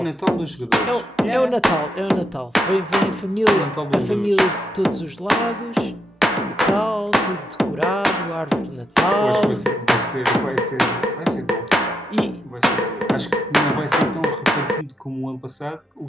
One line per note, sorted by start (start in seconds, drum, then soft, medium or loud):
0.27 kick loud
0.73 kick loud
0.73 clap loud
1.19 kick loud
1.64 kick loud
1.64 clap loud
2.10 kick loud
2.56 kick loud
2.56 clap loud
2.93 clap medium
3.02 kick loud
3.48 kick loud
3.48 clap loud
3.93 kick loud
4.39 kick loud
4.39 clap loud
4.85 kick loud
5.31 kick loud
5.31 clap loud
5.77 kick loud
6.22 kick loud
6.22 clap loud
6.37 kick medium
6.60 clap medium
6.68 kick loud
7.14 kick loud
7.14 clap loud
7.60 kick loud
7.83 cross-stick medium
8.06 kick loud
8.06 clap loud
8.52 kick loud
8.97 kick loud
8.97 clap loud
9.12 cross-stick medium
9.35 cross-stick soft
9.43 kick loud
9.66 cross-stick medium
9.89 kick loud
9.89 clap loud
10.26 clap medium
10.35 kick loud
10.58 cross-stick medium
10.80 kick loud
10.80 clap loud
11.03 cross-stick soft
11.26 kick loud
11.49 cross-stick medium
11.72 kick loud
11.72 clap loud
12.18 kick loud
12.64 kick loud
12.64 clap loud
12.78 cross-stick medium
13.01 cross-stick soft
13.10 kick loud
13.32 cross-stick medium
13.55 kick loud
13.55 clap loud
13.70 kick medium
13.93 clap medium
14.01 kick loud
14.24 cross-stick medium
14.47 kick loud
14.47 clap loud
14.70 cross-stick medium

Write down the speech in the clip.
o Natal dos jogadores. É o, é Yeah. o Natal, é o Natal. Vem, vem a É família, Natal a família de todos os lados e tal, tudo decorado, árvore de Natal. Eu acho que vai ser, vai ser, vai ser, vai ser bom. E Vai ser, acho que não vai ser tão repartido como o ano passado, o